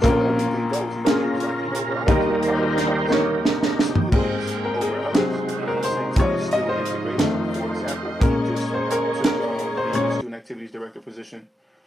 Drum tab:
CC |------------|------------|x-----------|------------|
HH |x-x-x-x-x-x-|x-x-x-------|--x-x-x-x-x-|x-x-x-x-x-x-|
SD |------o-----|----o-o-ooo-|------o-----|------o-----|
FT |------------|-----------o|------------|------------|
BD |o-----------|o-----------|o-----------|o-----------|

CC |------------|
HH |x-x-x-x-x-x-|
SD |------o-----|
FT |------------|
BD |o-----------|